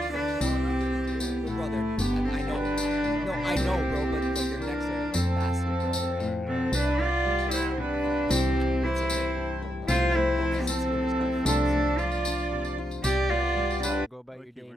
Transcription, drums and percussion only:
0.02 tambourine soft
0.28 tambourine soft
0.41 tambourine medium
0.81 tambourine soft
1.07 tambourine soft
1.20 tambourine medium
1.47 tambourine soft
1.99 tambourine medium
2.39 tambourine soft
2.65 tambourine soft
2.78 tambourine medium
2.91 tambourine soft
3.04 tambourine soft
3.57 tambourine loud
3.96 tambourine soft
4.22 tambourine soft
4.36 tambourine loud
4.49 tambourine soft
4.62 tambourine soft
5.14 tambourine loud
5.40 tambourine soft
5.80 tambourine soft
5.93 tambourine loud
6.20 tambourine soft
6.73 tambourine medium
7.39 tambourine soft
7.51 tambourine loud
8.31 tambourine loud
8.96 tambourine soft
9.10 tambourine medium
9.88 tambourine medium
10.54 tambourine soft
10.67 tambourine loud
11.46 tambourine loud
11.99 tambourine soft
12.12 tambourine soft
12.25 tambourine medium
12.38 tambourine soft
12.65 tambourine soft
12.91 tambourine soft
13.04 tambourine loud
13.71 tambourine soft
13.83 tambourine loud

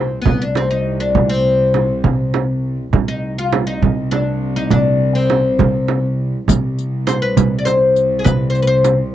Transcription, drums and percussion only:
0.25 frame drum medium
0.55 frame drum medium
1.15 frame drum medium
1.74 frame drum medium
2.04 frame drum medium
2.34 frame drum medium
2.93 frame drum medium
3.53 frame drum medium
3.83 frame drum medium
4.12 frame drum medium
4.70 frame drum medium
5.30 frame drum medium
5.59 frame drum medium
5.88 frame drum medium
6.48 riq medium
6.48 frame drum medium
6.79 riq soft
7.07 riq soft
7.07 frame drum medium
7.37 riq medium
7.37 frame drum medium
7.66 riq soft
7.66 frame drum medium
7.96 riq soft
8.25 riq soft
8.25 frame drum medium
8.55 riq soft
8.84 riq soft
8.84 frame drum medium

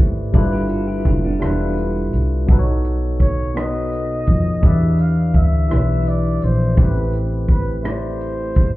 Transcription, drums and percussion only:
0.34 kick medium
0.34 closed hi-hat medium
0.69 closed hi-hat soft
1.05 kick medium
1.05 closed hi-hat soft
1.41 cross-stick medium
1.41 closed hi-hat medium
1.78 closed hi-hat soft
2.13 closed hi-hat soft
2.49 kick medium
2.49 closed hi-hat soft
2.85 closed hi-hat soft
3.20 kick medium
3.20 closed hi-hat soft
3.56 cross-stick loud
3.56 closed hi-hat medium
3.92 closed hi-hat soft
4.27 kick medium
4.27 closed hi-hat soft
4.63 kick loud
4.63 closed hi-hat medium
4.98 closed hi-hat soft
5.34 kick medium
5.34 closed hi-hat soft
5.71 cross-stick medium
5.71 closed hi-hat medium
6.06 closed hi-hat soft
6.42 closed hi-hat soft
6.77 kick loud
6.77 closed hi-hat medium
7.13 closed hi-hat soft
7.49 kick medium
7.49 closed hi-hat soft
7.85 cross-stick loud
7.85 closed hi-hat medium
8.21 closed hi-hat soft
8.55 kick medium
8.55 closed hi-hat medium

